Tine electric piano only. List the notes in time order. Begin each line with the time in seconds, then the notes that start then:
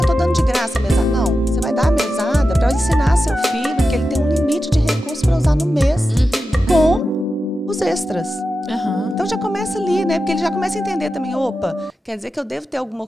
Already playing: A3 C4 D#4 G4 C5
0.89 A3 C4 E4 G4 C5
3.78 A3 C4 D4 F#4 C5
6.67 A3 C4 D4 F#4 C5
7.02 G3 B3 D4
7.07 F#4 B4
8.84 F#3 G3 B3 D4 A4
8.94 B4
9.91 G3 C4 D4
9.96 D#4 C5